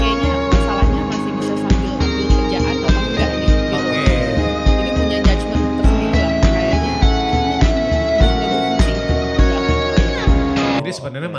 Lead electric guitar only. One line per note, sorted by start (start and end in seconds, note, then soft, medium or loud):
0.00 0.79 C#5 medium
2.01 2.92 A#4 medium
2.88 3.17 C5 medium
3.17 5.21 D#5 medium
6.14 6.75 E5 medium
6.73 7.02 G#5 medium
7.02 7.58 F#5 medium
7.62 8.23 E5 medium
8.21 8.82 F#5 medium
8.80 9.35 D#5 medium
9.39 10.24 C#5 medium